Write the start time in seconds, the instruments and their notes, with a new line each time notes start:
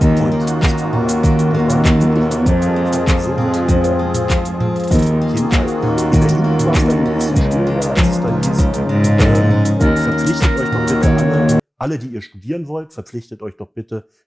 Already playing: steel-string acoustic guitar C#4, accordion D#4 F4
0.01 cello D#2, steel-string acoustic guitar D#3, accordion D#3, kick, shaker
0.05 accordion A#3
0.17 open hi-hat, shaker
0.32 steel-string acoustic guitar A#3
0.40 accordion F#4
0.47 open hi-hat, shaker
0.62 steel-string acoustic guitar A#3, kick, clap, shaker
0.78 shaker
0.93 cello D#2, steel-string acoustic guitar C#4, mid tom
1.09 open hi-hat, shaker
1.23 steel-string acoustic guitar D#3, kick, shaker
1.39 open hi-hat, shaker
1.55 cello D#2, steel-string acoustic guitar A#3
1.70 mid tom, open hi-hat, shaker
1.85 steel-string acoustic guitar A#3, kick, clap, shaker
2.01 shaker
2.16 steel-string acoustic guitar C#4
2.31 open hi-hat, shaker
2.46 steel-string acoustic guitar F2, cello F2, accordion F3, kick, shaker
2.59 accordion G#4, open hi-hat, shaker
2.67 accordion C4
2.76 steel-string acoustic guitar G#3
2.93 open hi-hat, shaker
3.07 steel-string acoustic guitar F3, kick, clap, shaker
3.23 shaker
3.38 cello F2, steel-string acoustic guitar C4, mid tom
3.54 open hi-hat
3.68 steel-string acoustic guitar F2, kick, shaker
3.84 open hi-hat, shaker
3.99 steel-string acoustic guitar G#3
4.14 mid tom, open hi-hat, shaker
4.30 steel-string acoustic guitar F3, kick, clap, shaker
4.45 open hi-hat, shaker
4.60 steel-string acoustic guitar C4, mid tom
4.76 open hi-hat
4.80 open hi-hat
4.84 open hi-hat
4.87 cello D#2, accordion D#3, steel-string acoustic guitar D#3, kick, open hi-hat
4.91 open hi-hat, shaker
4.95 accordion A#3, open hi-hat
4.99 open hi-hat
5.02 open hi-hat
5.06 open hi-hat, shaker
5.22 steel-string acoustic guitar A#3
5.37 open hi-hat, shaker
5.46 accordion F#4
5.52 steel-string acoustic guitar A#3, kick, clap, shaker
5.68 shaker
5.82 cello D#2, steel-string acoustic guitar C#4, mid tom
5.98 open hi-hat, shaker
6.13 steel-string acoustic guitar D#3, kick, shaker
6.21 shaker
6.29 open hi-hat
6.44 cello D#2, steel-string acoustic guitar A#3
6.59 mid tom, open hi-hat, shaker
6.75 steel-string acoustic guitar A#3, kick, clap, shaker
6.90 open hi-hat, shaker
7.06 steel-string acoustic guitar C#4
7.21 open hi-hat, shaker
7.36 cello C#2, accordion C#3, steel-string acoustic guitar C#3, kick, shaker
7.48 accordion G#3, open hi-hat, shaker
7.67 steel-string acoustic guitar G#3
7.82 accordion D#4, open hi-hat, shaker
7.97 steel-string acoustic guitar F3, kick, clap, shaker
8.12 shaker
8.28 cello C#2, steel-string acoustic guitar C#4, mid tom
8.43 open hi-hat, shaker
8.58 steel-string acoustic guitar C#3, kick, shaker
8.74 cello C#2, open hi-hat, shaker
8.89 cello G#2, steel-string acoustic guitar G#3
9.04 mid tom, open hi-hat, shaker
9.20 steel-string acoustic guitar F3, kick, clap, shaker
9.35 open hi-hat, shaker
9.50 steel-string acoustic guitar C#4, mid tom
9.65 open hi-hat, shaker
9.80 cello D#2, steel-string acoustic guitar D#3, accordion D#3, clarinet A#4, kick, shaker
9.96 open hi-hat, shaker
10.07 accordion A#3
10.12 steel-string acoustic guitar A#3
10.27 open hi-hat, shaker
10.41 steel-string acoustic guitar A#3, clarinet A#4, kick, clap, shaker
10.57 accordion F#4, shaker
10.72 cello D#2, steel-string acoustic guitar C#4, mid tom
10.88 open hi-hat, shaker
11.02 steel-string acoustic guitar D#3, clarinet C#5, kick, shaker
11.18 open hi-hat, shaker
11.34 cello D#2, steel-string acoustic guitar A#3
11.49 mid tom, open hi-hat, shaker